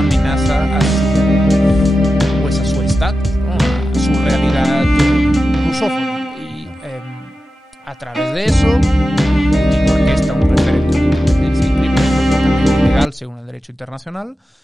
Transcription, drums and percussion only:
0.11 kick, closed hi-hat
0.46 kick, closed hi-hat
0.81 snare, open hi-hat
1.15 closed hi-hat
1.50 closed hi-hat
1.70 kick
1.85 closed hi-hat
2.04 closed hi-hat
2.20 snare, closed hi-hat
2.55 closed hi-hat
2.74 closed hi-hat
2.90 kick, closed hi-hat
3.25 kick, closed hi-hat
3.60 snare, closed hi-hat
3.94 closed hi-hat
4.14 closed hi-hat
4.30 closed hi-hat
4.50 snare
4.65 closed hi-hat
4.84 kick
4.99 snare, closed hi-hat
5.34 closed hi-hat
5.54 snare
8.48 kick, closed hi-hat
8.83 kick, closed hi-hat
9.18 snare, closed hi-hat
9.53 closed hi-hat
9.72 closed hi-hat
9.87 closed hi-hat
10.07 snare
10.22 closed hi-hat
10.42 kick
10.57 snare, closed hi-hat
10.92 closed hi-hat
11.12 snare
11.27 kick, closed hi-hat
11.62 kick, closed hi-hat
11.97 snare, open hi-hat
12.32 closed hi-hat
12.66 closed hi-hat
12.86 kick
13.01 closed hi-hat

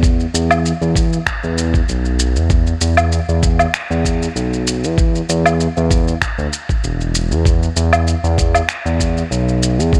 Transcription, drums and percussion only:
0.03 kick, shaker
0.20 shaker
0.35 shaker
0.51 low woodblock, shaker
0.66 shaker
0.82 shaker
0.96 kick, shaker
1.13 shaker
1.26 finger snap, kick, shaker
1.44 shaker
1.58 shaker
1.74 kick, shaker
1.89 shaker
2.05 shaker
2.19 shaker
2.36 shaker
2.50 kick, shaker
2.67 shaker
2.81 shaker
2.97 low woodblock, shaker
3.12 shaker
3.29 shaker
3.43 kick, shaker
3.59 low woodblock, shaker
3.74 finger snap, shaker
3.91 shaker
4.05 kick, shaker
4.22 shaker
4.36 shaker
4.53 shaker
4.67 shaker
4.84 shaker
4.98 kick, shaker
5.15 shaker
5.29 shaker
5.46 low woodblock, shaker
5.60 shaker
5.77 shaker
5.91 kick, shaker
6.08 shaker
6.22 finger snap, kick, shaker
6.39 shaker
6.53 shaker
6.69 kick, shaker
6.84 shaker
7.01 shaker
7.15 shaker
7.32 shaker
7.45 kick, shaker
7.63 shaker
7.77 shaker
7.93 low woodblock, shaker
8.07 shaker
8.24 shaker
8.38 kick, shaker
8.55 low woodblock, shaker
8.69 finger snap, shaker
8.86 shaker
9.00 kick, shaker
9.17 shaker
9.32 shaker
9.49 shaker
9.63 shaker
9.80 shaker
9.93 kick, shaker

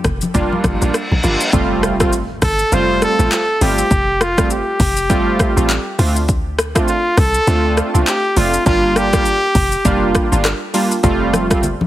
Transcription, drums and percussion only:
0.04 kick, cross-stick, low conga, shaker
0.21 high conga, shaker
0.34 kick, shaker
0.53 high conga
0.64 kick, cross-stick, high conga, shaker
0.82 shaker
0.94 cross-stick, shaker
1.12 high conga
1.24 high conga, shaker
1.41 shaker
1.53 kick, shaker
1.83 cross-stick, shaker
2.00 kick, cross-stick, shaker
2.13 shaker
2.42 kick, cross-stick, open hi-hat, shaker
2.59 shaker
2.72 shaker
3.02 cross-stick, shaker
3.20 shaker
3.32 clap, shaker
3.61 open hi-hat, shaker
3.78 shaker
3.91 kick, shaker
4.21 cross-stick, shaker
4.38 kick, cross-stick, shaker
4.50 shaker
4.80 kick, open hi-hat, shaker
4.97 shaker
5.10 kick, shaker
5.39 kick, cross-stick, shaker
5.57 shaker
5.70 clap, shaker
5.99 open hi-hat, shaker
6.16 shaker
6.29 kick, shaker
6.59 cross-stick, shaker
6.76 kick, cross-stick, shaker
6.88 shaker
7.18 kick, cross-stick, open hi-hat, shaker
7.34 shaker
7.48 shaker
7.77 cross-stick, shaker
7.95 shaker
8.07 clap, shaker
8.37 open hi-hat, shaker
8.54 shaker
8.66 kick, shaker
8.96 cross-stick, shaker
9.13 kick, cross-stick, shaker
9.26 shaker
9.55 kick, open hi-hat, shaker
9.72 shaker
9.85 kick, shaker
10.15 kick, cross-stick, shaker
10.33 shaker
10.45 cross-stick, clap, shaker
10.74 open hi-hat, shaker
10.91 shaker
11.04 kick, shaker
11.33 cross-stick, high conga, shaker
11.51 kick, cross-stick, shaker
11.63 low conga, shaker
11.81 high conga

